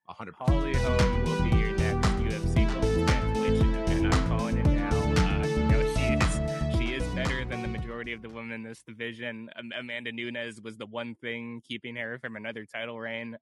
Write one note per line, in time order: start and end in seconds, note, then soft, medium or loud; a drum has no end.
0.48 0.56 E3 medium
0.48 6.70 E3 medium
0.48 2.55 G3 medium
0.48 2.54 B3 medium
0.48 0.72 E4 loud
0.48 2.54 G4 medium
0.48 kick loud
0.48 closed hi-hat medium
0.61 closed hi-hat soft
0.74 0.84 E1 medium
0.74 0.82 B2 loud
0.74 1.25 B4 loud
0.74 open hi-hat loud
0.87 0.97 E1 medium
0.87 0.92 B3 medium
0.87 closed hi-hat soft
1.00 1.05 G3 medium
1.00 kick loud
1.00 clap loud
1.00 closed hi-hat medium
1.13 1.23 E1 medium
1.13 closed hi-hat soft
1.26 1.35 E3 medium
1.26 1.50 B4 loud
1.26 open hi-hat loud
1.39 1.49 E1 medium
1.39 1.47 E3 medium
1.52 1.61 E3 medium
1.52 2.26 G4 medium
1.52 kick loud
1.52 closed hi-hat medium
1.65 closed hi-hat soft
1.78 1.88 E2 medium
1.78 1.87 B2 loud
1.78 open hi-hat loud
1.91 2.01 E1 medium
1.91 1.96 B3 medium
1.91 closed hi-hat soft
2.04 2.09 G3 medium
2.04 kick loud
2.04 clap loud
2.04 closed hi-hat medium
2.17 2.27 E1 medium
2.17 closed hi-hat soft
2.30 2.39 E3 medium
2.30 open hi-hat loud
2.43 2.53 E1 medium
2.43 2.52 E3 medium
2.43 closed hi-hat soft
2.56 2.65 A3 medium
2.56 6.70 A3 medium
2.56 4.63 C4 medium
2.56 2.83 E4 loud
2.56 6.70 A4 medium
2.56 kick loud
2.56 closed hi-hat medium
2.69 clap soft
2.69 closed hi-hat soft
2.82 2.93 A1 medium
2.82 2.91 E3 loud
2.82 3.33 A4 loud
2.82 open hi-hat loud
2.96 3.06 E2 medium
2.96 3.01 E4 medium
2.96 closed hi-hat soft
3.09 3.14 C4 medium
3.09 kick loud
3.09 clap loud
3.09 closed hi-hat medium
3.22 3.32 A1 medium
3.22 closed hi-hat soft
3.34 3.43 A3 medium
3.34 3.61 A4 loud
3.34 open hi-hat loud
3.48 3.58 A1 medium
3.48 3.56 A3 medium
3.48 closed hi-hat soft
3.60 3.69 A3 medium
3.60 4.35 E4 medium
3.60 kick loud
3.60 closed hi-hat medium
3.74 closed hi-hat soft
3.87 3.97 E1 medium
3.87 3.95 E3 loud
3.87 open hi-hat loud
4.00 4.10 E1 medium
4.00 4.05 E4 medium
4.00 closed hi-hat soft
4.13 4.18 C4 medium
4.13 kick loud
4.13 clap loud
4.13 closed hi-hat medium
4.26 4.36 A1 medium
4.26 closed hi-hat soft
4.39 4.48 A3 medium
4.39 open hi-hat loud
4.52 4.62 A1 medium
4.52 4.61 A3 medium
4.52 closed hi-hat soft
4.65 4.74 D3 medium
4.65 6.72 D4 medium
4.65 4.89 D4 loud
4.65 kick loud
4.65 closed hi-hat medium
4.78 closed hi-hat soft
4.91 5.01 D2 medium
4.91 5.00 A2 loud
4.91 5.42 A4 loud
4.91 open hi-hat loud
5.04 5.14 D2 medium
5.04 5.09 A3 medium
5.04 closed hi-hat soft
5.17 5.22 F#3 medium
5.17 kick loud
5.17 clap loud
5.17 closed hi-hat medium
5.30 5.40 D2 medium
5.30 closed hi-hat soft
5.43 5.52 D3 medium
5.43 5.68 A4 loud
5.43 open hi-hat loud
5.56 5.66 D2 medium
5.56 5.65 D3 medium
5.56 closed hi-hat soft
5.69 5.78 D3 medium
5.69 5.96 A4 loud
5.69 kick loud
5.69 closed hi-hat medium
5.83 closed hi-hat soft
5.95 6.06 A1 loud
5.95 6.04 A2 loud
5.95 6.47 E5 loud
5.95 open hi-hat loud
6.08 6.19 D2 medium
6.08 6.14 A3 medium
6.08 closed hi-hat soft
6.22 6.27 F#3 medium
6.22 kick loud
6.22 clap loud
6.22 closed hi-hat medium
6.35 6.45 D2 medium
6.35 closed hi-hat soft
6.48 6.56 D3 medium
6.48 6.72 E5 loud
6.48 open hi-hat loud
6.61 6.71 D2 medium
6.61 6.69 D3 medium
6.61 closed hi-hat soft
6.74 6.82 B2 medium
6.74 8.80 D3 medium
6.74 8.80 F#3 medium
6.74 8.80 B3 medium
6.74 6.98 E4 loud
6.74 8.80 F#4 medium
6.74 kick loud
6.74 closed hi-hat medium
6.87 clap soft
6.87 closed hi-hat soft
7.00 7.10 B1 medium
7.00 7.08 F#2 loud
7.00 7.25 B4 loud
7.00 open hi-hat medium
7.13 7.23 F#1 medium
7.13 7.18 F#3 medium
7.13 closed hi-hat soft
7.26 7.31 D3 medium
7.26 7.38 B4 loud
7.26 kick loud
7.26 clap loud
7.26 closed hi-hat medium
7.39 7.49 B1 medium
7.39 closed hi-hat soft
7.52 7.61 B2 medium
7.52 8.52 F#4 loud
7.52 open hi-hat loud
7.65 7.75 B1 medium
7.65 7.74 B2 medium
7.78 7.87 B2 medium
7.78 kick loud
7.78 closed hi-hat medium
7.91 closed hi-hat soft
8.04 8.14 B1 medium
8.04 8.13 F#2 loud
8.04 open hi-hat loud
8.17 8.27 B1 medium
8.17 8.22 F#3 medium
8.17 closed hi-hat soft
8.30 8.36 D3 medium
8.30 kick loud
8.30 clap loud
8.30 closed hi-hat medium
8.44 8.54 B1 medium
8.44 closed hi-hat soft
8.56 8.65 B2 medium
8.56 open hi-hat loud
8.70 8.80 A1 medium
8.70 8.78 B2 medium